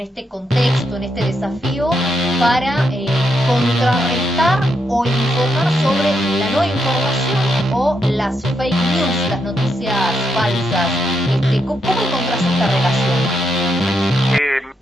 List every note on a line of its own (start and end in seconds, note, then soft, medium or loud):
0.51 0.77 C2 loud
0.79 1.16 C2 medium
1.21 1.53 C2 medium
1.64 1.91 C2 medium
1.92 2.48 F2 medium
2.49 2.76 C2 medium
2.77 3.01 C2 medium
3.07 3.60 C2 loud
3.62 3.91 A#2 loud
3.93 4.45 F2 loud
4.48 4.61 C2 medium
4.62 4.93 C2 medium
5.06 5.62 C2 loud
5.63 5.88 D#2 medium
5.90 6.73 G2 loud
6.76 7.32 C2 medium
7.34 7.58 C2 medium
7.60 7.96 C2 medium
8.03 8.34 C2 medium
8.45 8.71 C2 medium
8.72 9.28 F2 medium
9.29 9.56 C2 medium
9.57 9.81 C2 medium
9.87 10.40 C2 loud
10.42 10.71 A#2 loud
10.72 11.25 F2 loud
11.27 11.42 C2 medium
11.43 11.74 C2 medium
11.84 12.41 C2 medium
12.41 12.67 F2 loud
12.68 13.25 C2 loud
13.26 13.79 F2 loud
13.80 14.10 G2 loud
14.11 14.37 C2 loud